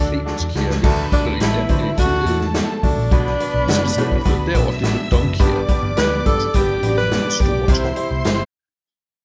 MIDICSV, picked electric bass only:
0, 0, Header, 1, 2, 480
1, 0, Start_track
1, 0, Tempo, 570885
1, 700, Time_signature, 4, 2, 24, 8
1, 7108, End_track
2, 0, Start_track
2, 0, Title_t, "Picked electric bass"
2, 0, Program_c, 0, 34
2, 0, Note_on_c, 0, 38, 93
2, 269, Note_off_c, 0, 38, 0
2, 337, Note_on_c, 0, 40, 76
2, 434, Note_off_c, 0, 40, 0
2, 456, Note_on_c, 0, 37, 80
2, 650, Note_off_c, 0, 37, 0
2, 701, Note_on_c, 0, 38, 95
2, 893, Note_off_c, 0, 38, 0
2, 1056, Note_on_c, 0, 38, 106
2, 1154, Note_off_c, 0, 38, 0
2, 1174, Note_on_c, 0, 33, 104
2, 1369, Note_off_c, 0, 33, 0
2, 1424, Note_on_c, 0, 50, 103
2, 1615, Note_off_c, 0, 50, 0
2, 1663, Note_on_c, 0, 38, 103
2, 1854, Note_off_c, 0, 38, 0
2, 1896, Note_on_c, 0, 40, 98
2, 2186, Note_off_c, 0, 40, 0
2, 2383, Note_on_c, 0, 38, 83
2, 2478, Note_off_c, 0, 38, 0
2, 2492, Note_on_c, 0, 34, 84
2, 2592, Note_off_c, 0, 34, 0
2, 2616, Note_on_c, 0, 35, 97
2, 2810, Note_off_c, 0, 35, 0
2, 2978, Note_on_c, 0, 35, 94
2, 3075, Note_off_c, 0, 35, 0
2, 3095, Note_on_c, 0, 30, 100
2, 3289, Note_off_c, 0, 30, 0
2, 3333, Note_on_c, 0, 47, 101
2, 3528, Note_off_c, 0, 47, 0
2, 3578, Note_on_c, 0, 38, 95
2, 3823, Note_on_c, 0, 35, 103
2, 3836, Note_off_c, 0, 38, 0
2, 4014, Note_off_c, 0, 35, 0
2, 4056, Note_on_c, 0, 33, 95
2, 4153, Note_off_c, 0, 33, 0
2, 4304, Note_on_c, 0, 29, 76
2, 4398, Note_off_c, 0, 29, 0
2, 4422, Note_on_c, 0, 30, 92
2, 4517, Note_off_c, 0, 30, 0
2, 4541, Note_on_c, 0, 31, 103
2, 4733, Note_off_c, 0, 31, 0
2, 4901, Note_on_c, 0, 31, 112
2, 4996, Note_off_c, 0, 31, 0
2, 5023, Note_on_c, 0, 38, 107
2, 5213, Note_off_c, 0, 38, 0
2, 5265, Note_on_c, 0, 43, 107
2, 5454, Note_off_c, 0, 43, 0
2, 5503, Note_on_c, 0, 31, 109
2, 5693, Note_off_c, 0, 31, 0
2, 5736, Note_on_c, 0, 33, 91
2, 6025, Note_off_c, 0, 33, 0
2, 6220, Note_on_c, 0, 31, 95
2, 6315, Note_off_c, 0, 31, 0
2, 6335, Note_on_c, 0, 35, 85
2, 6432, Note_off_c, 0, 35, 0
2, 6459, Note_on_c, 0, 36, 107
2, 6651, Note_off_c, 0, 36, 0
2, 6819, Note_on_c, 0, 36, 102
2, 6914, Note_off_c, 0, 36, 0
2, 6939, Note_on_c, 0, 31, 101
2, 7108, Note_off_c, 0, 31, 0
2, 7108, End_track
0, 0, End_of_file